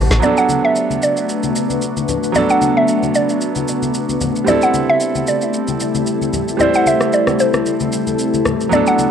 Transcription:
0.00 0.17 G3 medium
0.00 0.18 A3 medium
0.00 0.18 C4 medium
0.00 0.19 E4 medium
0.00 0.19 G4 medium
0.00 0.20 A4 medium
0.00 0.19 C5 medium
0.00 0.20 F#5 medium
0.00 0.19 A5 loud
0.11 0.21 A1 loud
0.11 snare medium
0.11 shaker medium
0.20 2.30 F#3 medium
0.20 4.43 A3 medium
0.20 2.31 B3 medium
0.20 4.43 B3 medium
0.20 4.43 D4 medium
0.20 2.31 D4 medium
0.20 4.43 F#4 medium
0.20 4.43 B4 medium
0.20 0.38 D5 loud
0.20 low conga medium
0.20 shaker medium
0.26 2.32 A4 medium
0.37 0.65 F#5 loud
0.37 shaker soft
0.49 high conga medium
0.49 shaker medium
0.65 1.04 E5 loud
0.76 shaker medium
0.90 high conga medium
0.90 shaker soft
1.02 1.52 D5 medium
1.02 shaker medium
1.17 shaker medium
1.29 shaker medium
1.43 high conga medium
1.43 shaker medium
1.56 shaker medium
1.70 high conga medium
1.70 shaker soft
1.82 shaker medium
1.97 high conga medium
1.97 shaker medium
2.09 high conga medium
2.09 low conga medium
2.09 shaker medium
2.24 shaker medium
2.32 4.42 F#3 medium
2.32 4.43 B3 medium
2.32 4.44 D4 medium
2.32 2.42 D5 loud
2.32 low conga medium
2.32 shaker medium
2.38 4.45 A4 medium
2.50 2.77 F#5 loud
2.50 shaker soft
2.61 high conga medium
2.61 shaker medium
2.77 3.16 E5 medium
2.88 shaker medium
3.03 high conga medium
3.03 shaker medium
3.15 3.64 D5 medium
3.15 shaker medium
3.29 shaker soft
3.41 shaker medium
3.56 high conga medium
3.56 shaker medium
3.68 shaker loud
3.82 high conga medium
3.82 shaker medium
3.94 shaker medium
4.09 high conga medium
4.09 shaker soft
4.21 high conga medium
4.21 low conga medium
4.21 shaker medium
4.36 shaker medium
4.45 6.54 G3 medium
4.45 8.68 G3 medium
4.45 9.10 A3 medium
4.45 6.55 C4 medium
4.45 8.68 C4 medium
4.45 8.68 E4 medium
4.45 6.56 E4 medium
4.45 9.10 A4 medium
4.45 4.63 D5 loud
4.45 low conga medium
4.45 shaker medium
4.50 6.57 A4 medium
4.62 4.75 F#5 loud
4.62 shaker soft
4.74 high conga medium
4.74 shaker medium
4.89 5.29 E5 loud
5.00 shaker medium
5.15 high conga medium
5.15 shaker soft
5.27 5.77 D5 medium
5.27 shaker medium
5.41 shaker medium
5.54 shaker medium
5.68 high conga medium
5.68 shaker medium
5.80 shaker medium
5.95 high conga medium
5.95 shaker medium
6.07 shaker medium
6.21 high conga medium
6.21 shaker medium
6.33 high conga medium
6.33 low conga medium
6.33 shaker medium
6.48 shaker medium
6.57 8.67 G3 medium
6.57 8.68 C4 medium
6.57 8.69 E4 medium
6.57 6.75 D5 loud
6.57 low conga medium
6.57 shaker medium
6.63 8.70 C5 medium
6.74 6.87 F#5 loud
6.74 shaker soft
6.86 7.12 E5 loud
6.86 high conga medium
6.86 shaker medium
7.01 cross-stick medium
7.01 shaker medium
7.13 7.41 D5 loud
7.13 shaker medium
7.27 cross-stick medium
7.27 high conga medium
7.27 shaker soft
7.40 8.42 C5 medium
7.40 shaker medium
7.53 cross-stick medium
7.53 high conga medium
7.53 shaker soft
7.66 shaker medium
7.80 high conga medium
7.80 shaker medium
7.93 shaker loud
8.07 high conga medium
8.07 shaker medium
8.19 shaker medium
8.34 high conga medium
8.34 shaker medium
8.46 cross-stick medium
8.46 high conga medium
8.46 low conga medium
8.46 shaker medium
8.61 shaker medium
8.69 9.10 F#3 medium
8.69 9.10 B3 medium
8.69 9.10 D4 medium
8.69 8.79 D5 loud
8.69 low conga medium
8.69 shaker medium
8.75 9.10 A4 medium
8.87 9.10 F#5 loud
8.87 shaker soft
8.98 high conga medium
8.98 shaker medium

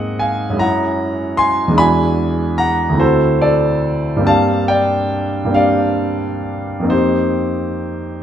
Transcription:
0.00 0.52 G#2 soft
0.00 0.53 A#3 soft
0.00 0.55 C4 soft
0.00 0.56 D#4 soft
0.00 0.57 G#4 soft
0.00 0.18 D#5 medium
0.00 0.22 F#5 medium
0.19 0.58 F5 medium
0.19 0.60 G#5 medium
0.50 1.71 F#2 soft
0.50 1.69 G#3 soft
0.54 1.73 C#4 soft
0.54 1.73 E4 soft
0.59 1.75 G#4 soft
0.59 1.36 F#5 medium
0.59 1.39 A#5 medium
1.37 1.77 G#5 medium
1.37 1.79 C6 medium
1.68 2.91 E2 medium
1.68 2.92 G#3 soft
1.72 2.93 D4 soft
1.72 2.95 E4 soft
1.78 2.96 F#4 soft
1.78 2.56 G#5 medium
1.78 2.59 B5 loud
2.58 2.98 F#5 medium
2.58 3.00 A#5 medium
2.90 4.17 D2 soft
2.90 4.18 A3 soft
2.95 4.20 C4 soft
2.95 4.21 E4 soft
2.99 4.22 F#4 soft
2.99 3.39 A4 medium
2.99 3.42 C5 medium
3.41 4.23 A4 medium
3.41 4.27 D5 medium
4.17 5.43 G2 medium
4.17 5.45 A#3 soft
4.21 5.47 C4 soft
4.21 5.50 D4 soft
4.26 5.51 G4 soft
4.26 4.67 F5 medium
4.26 4.70 A5 medium
4.68 5.52 D5 medium
4.68 5.55 G5 medium
5.45 6.82 G2 soft
5.45 6.81 A#3 soft
5.49 6.83 C4 soft
5.49 6.86 D4 soft
5.54 6.87 G4 soft
5.54 6.88 D5 medium
5.54 6.91 F5 medium
6.80 8.23 F2 soft
6.80 8.23 A#3 soft
6.84 8.23 C4 soft
6.84 8.23 D#4 soft
6.90 8.23 G4 medium
6.90 8.23 C5 medium

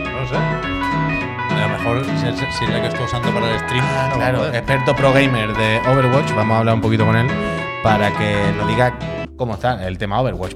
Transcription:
0.05 0.60 B2 medium
0.05 0.35 C#5 medium
0.33 0.50 D#3 medium
0.33 0.50 A3 medium
0.33 0.50 B3 medium
0.33 0.49 F#4 loud
0.33 0.52 B4 loud
0.50 0.63 B3 medium
0.50 0.62 F#4 medium
0.50 0.64 A4 medium
0.63 1.18 F#2 loud
0.63 0.81 C#5 loud
0.81 1.07 B4 medium
0.91 1.08 D#3 medium
0.91 1.08 A3 medium
0.91 1.08 B3 medium
0.91 1.07 F#4 medium
1.08 1.21 B3 soft
1.08 1.20 F#4 medium
1.08 1.21 D#5 medium
1.21 1.76 B2 medium
1.21 1.38 C#5 medium
1.39 1.49 B4 medium
1.49 1.66 D#3 medium
1.49 1.66 A3 medium
1.49 1.66 B3 medium
1.49 1.65 F#4 loud
1.49 1.69 B4 medium
1.66 1.78 B3 medium
1.66 1.78 F#4 medium
1.66 1.80 C#5 loud
1.78 2.34 F#2 medium
1.78 2.06 D#5 medium
2.07 2.24 D#3 medium
2.07 2.24 A3 loud
2.07 2.24 B3 medium
2.07 2.23 F#4 loud
2.25 2.36 B3 soft
2.25 2.36 F#4 medium
2.37 2.92 E2 medium
2.37 2.54 B4 medium
2.55 2.67 B4 loud
2.66 2.82 E3 medium
2.66 2.82 G#3 medium
2.66 2.82 B3 medium
2.66 2.82 E4 medium
2.66 2.93 C#5 loud
2.83 2.95 B3 soft
2.83 2.94 E4 medium
2.94 3.50 B2 medium
2.94 3.21 C#5 loud
3.23 3.40 E3 medium
3.23 3.40 G#3 medium
3.23 3.40 B3 medium
3.23 3.40 E4 medium
3.23 3.38 B4 medium
3.40 3.53 B3 soft
3.40 3.52 E4 medium
3.40 3.52 B4 medium
3.51 4.08 E2 medium
3.51 3.69 G#4 medium
3.68 3.96 B4 medium
3.82 3.98 E3 medium
3.82 3.98 G#3 medium
3.82 3.98 B3 medium
3.82 3.97 E4 medium
3.97 4.10 B3 soft
3.97 4.09 E4 medium
3.97 4.25 B4 medium
4.10 4.38 F#2 medium
4.39 4.67 G#2 medium
4.68 5.23 A2 medium
4.68 4.97 B4 medium
4.96 5.13 E3 medium
4.96 5.14 A3 medium
4.96 5.14 C#4 medium
4.96 5.12 E4 medium
4.96 5.25 C#5 loud
5.13 5.26 C#4 medium
5.13 5.25 E4 medium
5.26 5.53 G#2 medium
5.26 5.55 C#5 loud
5.54 5.82 A2 medium
5.54 5.85 B4 medium
5.84 6.39 B2 medium
5.84 6.02 A4 medium
6.02 6.29 B4 medium
6.12 6.29 D#3 medium
6.12 6.29 A3 medium
6.12 6.29 B3 medium
6.12 6.29 F#4 medium
6.30 6.42 B3 medium
6.30 6.41 F#4 medium
6.30 6.57 B4 medium
6.42 6.69 G#2 medium
6.70 6.98 F#2 medium
6.99 7.55 E2 medium
6.99 7.29 B4 medium
7.28 7.45 E3 medium
7.28 7.45 G#3 medium
7.28 7.45 B3 loud
7.28 7.43 E4 medium
7.28 7.57 C#5 loud
7.45 7.57 B3 medium
7.45 7.56 E4 medium
7.57 8.13 B2 medium
7.57 7.88 C#5 loud
7.86 8.02 E3 medium
7.86 8.03 G#3 medium
7.86 8.03 B3 medium
7.86 8.02 E4 medium
7.86 8.17 B4 medium
8.03 8.15 B3 soft
8.03 8.14 E4 medium
8.14 8.70 E2 medium
8.14 8.34 G#4 medium
8.34 8.61 B4 loud
8.43 8.60 E3 medium
8.43 8.60 G#3 medium
8.43 8.61 B3 medium
8.43 8.59 E4 loud
8.60 8.72 B3 medium
8.60 8.72 E4 medium
8.60 8.88 B4 medium
8.72 9.25 B2 medium
9.00 9.17 E3 medium
9.00 9.18 G#3 medium
9.00 9.18 B3 medium
9.00 9.16 E4 medium
9.18 9.25 B3 medium
9.18 9.25 E4 medium

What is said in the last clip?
No lo sé. A lo mejor si es, la que estoy usando para el stream. Ah, no claro, experto pro gamer de Overwatch. Vamos a hablar un poquito con él para que nos diga cómo está el tema Overwatch.